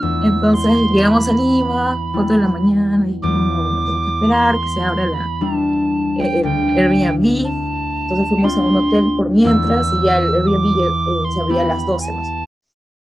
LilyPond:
<<
  \new Staff \with { instrumentName = "Tin whistle" } { \time 3/4 \key e \phrygian \tempo 4 = 59 e'''8 c'''8 b''4. r8 | d'''4 c'''8. b''16 a''8. g''16 | g''8. r16 a''4 c'''8. r16 | e'''4 d'''8. c'''16 b''8 a''8 | }
  \new Staff \with { instrumentName = "Harp" } { \time 3/4 \key e \phrygian e,2 <g b e'>4 | e,2 <g d' e'>4 | d,2 <c' d' f'>4 | e,2 <b e' g'>4 | }
>>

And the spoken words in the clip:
Entonces llegamos a Lima, cuatro de la mañana, y dijimos, no, bueno, tenemos que esperar que se abra la, el Airbnb. Entonces fuimos a un hotel por mientras y ya el Airbnb eh, se abría a las 12 más o menos.